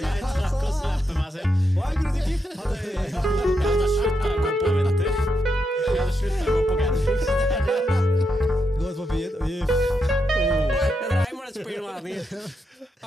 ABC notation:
X:1
M:4/4
L:1/16
Q:"Swing 16ths" 1/4=149
K:F#dor
V:1 name="Synth keys"
z16 | z16 | G2 F2 G4 A2 G2 A2 G2- | G2 A4 B6 z4 |
A6 B2 c4 B2 A2- | A12- A2 z2 | B4 c2 d4 c2 B2 c2 |]
V:2 name="FM bass" clef=bass
F,,, z F,,, C,, F,,,3 z F,,,2 z C,, z2 F,,2- | F,, z F,,, C,, F,,,3 z3 F,,, z2 F,,, z F,,, | F,,, z F,,, C,, F,,,3 z F,,,2 z C,, z2 F,,2- | F,, z F,,, C,, F,,,3 z3 F,,, F,,,4 z |
F,,, z F,,, C,, F,,,3 z F,,,2 z C,, z2 F,,2- | F,, z F,,, C,, F,,,3 z3 F,,, z2 F,,, z F,,, | F,,, z F,,, C,, F,,,3 z F,,,2 z C,, z2 F,,2 |]